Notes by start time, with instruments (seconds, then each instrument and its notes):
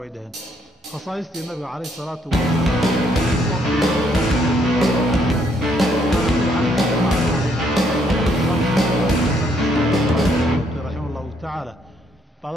0.34 closed hi-hat
0.84 closed hi-hat
1.34 closed hi-hat
1.84 closed hi-hat
2.32 picked electric bass E1, overdriven electric guitar E2 B2 E3, tonewheel organ E4 G#4 B4, kick, open hi-hat
2.66 picked electric bass B1, overdriven electric guitar B2 F#3 B3, tonewheel organ B3 F#4 B4, kick
2.82 snare, open hi-hat
3.14 picked electric bass E1, overdriven electric guitar E2 B2 E3, tonewheel organ B3 E4 G#4, kick, crash
3.32 picked electric bass E1, overdriven electric guitar E2 B2, kick
3.64 picked electric bass D2, overdriven electric guitar D3 A3 D4, tonewheel organ A3 D4 A4
3.82 snare, open hi-hat
4.15 picked electric bass A1, overdriven electric guitar A2 E3 A3, tonewheel organ B3 E4 G#4, kick, crash
4.31 picked electric bass E1, overdriven electric guitar E2 B2 E3, kick
4.63 picked electric bass B1, overdriven electric guitar B2 F#3 B3, tonewheel organ B3 F#4 B4
4.81 snare, open hi-hat
5.13 picked electric bass E1, overdriven electric guitar E2 B2 E3, tonewheel organ B3 E4 G#4, kick
5.29 picked electric bass E1, overdriven electric guitar E2 B2, kick, open hi-hat
5.62 picked electric bass D2, overdriven electric guitar D3 A3 D4, tonewheel organ A3 D4 A4
5.79 tonewheel organ G#5, snare, open hi-hat
6.11 picked electric bass A1, overdriven electric guitar A2 E3 A3, tonewheel organ B3 E4 G#4, kick, crash
6.29 picked electric bass E1, overdriven electric guitar E2 B2 E3, kick
6.60 picked electric bass B1, overdriven electric guitar B2 F#3 B3, tonewheel organ B3 F#4 B4
6.78 snare, open hi-hat
7.11 overdriven electric guitar E2 B2 E3, tonewheel organ B3 E4 G#4, kick, crash
7.28 picked electric bass E1, overdriven electric guitar E2 B2, kick
7.60 picked electric bass D2, overdriven electric guitar D3 A3 D4, tonewheel organ A3 D4 A4
7.76 snare, open hi-hat
8.10 picked electric bass A1, overdriven electric guitar A2 E3 A3, tonewheel organ B3 E4 G#4, kick
8.26 picked electric bass E1, overdriven electric guitar E2 B2 E3, kick, open hi-hat
8.60 picked electric bass B1, overdriven electric guitar B2 F#3 B3, tonewheel organ B3 F#4 B4
8.77 snare, open hi-hat
9.08 picked electric bass E1, overdriven electric guitar E2 B2 E3, tonewheel organ B3 E4 G#4, kick, crash
9.25 picked electric bass E1, overdriven electric guitar E2 B2, kick
9.58 picked electric bass D2, overdriven electric guitar D3 A3 D4, tonewheel organ B3 E4 G#4
9.74 picked electric bass D2, overdriven electric guitar D3 A3 D4, tonewheel organ A3 D4 A4, high tom
9.92 snare
10.09 tonewheel organ A3 D4 A4, mid tom
10.18 snare
10.25 picked electric bass E1, overdriven electric guitar E2 B2 E3, tonewheel organ B3 E4 G#4, kick, crash